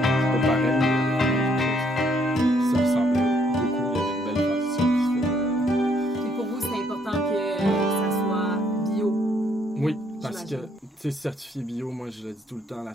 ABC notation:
X:1
M:6/8
L:1/8
Q:3/8=47
K:G
V:1 name="Clean electric guitar"
[C,G,C_EGc] [CEGc] [CEGc] [C,G,CEGc] [CEGc] [CEGc] | z6 | z6 | z6 |]
V:2 name="Steel-string acoustic guitar"
[C,C_EGc] E G C c E | [B,B] D G D B D | [B,B] D G D B D | [G,A,DGB]6 |]